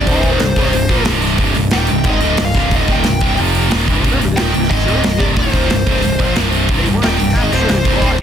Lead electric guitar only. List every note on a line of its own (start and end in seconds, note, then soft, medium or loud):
0.07 1.06 C5 medium
1.73 2.04 G5 loud
2.10 2.42 D#5 medium
2.45 2.76 F5 medium
2.76 2.89 D#5 medium
2.92 3.37 G5 medium
4.37 4.71 G5 loud
4.70 5.16 D#5 medium
5.20 5.25 D5 medium
5.38 6.32 C5 medium
7.04 7.37 G5 loud
7.37 7.53 D#5 medium
7.54 8.21 C5 medium